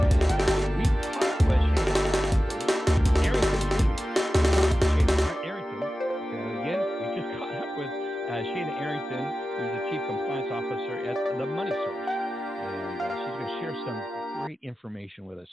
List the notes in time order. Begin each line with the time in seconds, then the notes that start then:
Already playing: D2 A#3 D4 F4 G4 A4 A5
0.03 kick
0.11 kick, closed hi-hat
0.21 snare
0.29 G1 G5, closed hi-hat
0.40 snare
0.48 G1, snare, closed hi-hat
0.58 snare
0.85 G1 A#3 D4 F4 G4, kick, closed hi-hat
1.03 closed hi-hat
1.13 closed hi-hat
1.22 F5, snare, closed hi-hat
1.31 F5
1.40 D2 A#3 D4 F4 G4, kick, closed hi-hat
1.50 kick
1.77 G1, snare, closed hi-hat
1.87 snare
1.95 snare, closed hi-hat
2.05 snare
2.14 snare, closed hi-hat
2.24 snare
2.32 G1 A#3 D4 F4 G4 C6, kick, closed hi-hat
2.50 closed hi-hat
2.61 closed hi-hat
2.69 snare, closed hi-hat
2.87 D2 A#3 D4 F4 G4, snare, closed hi-hat
2.97 kick
3.05 kick, closed hi-hat
3.16 snare
3.24 G1, closed hi-hat
3.34 snare
3.42 G1, snare, closed hi-hat
3.53 snare
3.61 closed hi-hat
3.71 snare
3.79 G1 A#3 D4 F4 G4, kick, closed hi-hat
3.98 closed hi-hat
4.16 snare, closed hi-hat
4.34 D2 A#3 D4 F4 G4, snare, closed hi-hat
4.45 snare, closed hi-hat
4.53 snare, closed hi-hat
4.58 snare, closed hi-hat
4.63 snare, closed hi-hat
4.71 kick, closed hi-hat
4.82 D2, snare, closed hi-hat
5.00 kick, closed hi-hat
5.08 snare, closed hi-hat
5.18 snare, closed hi-hat
5.26 A#3 D4 F4 G4 D5 G5
5.36 D5
5.82 D5
6.00 C5
6.10 C5
6.74 D5
8.21 A#3 D4 F4 G4
11.15 A#3 D4 F4 G4 D5 A#5
11.26 D5
11.71 D5
12.07 G5
13.00 F5
13.10 F5
14.10 A#3 D4 F4 G4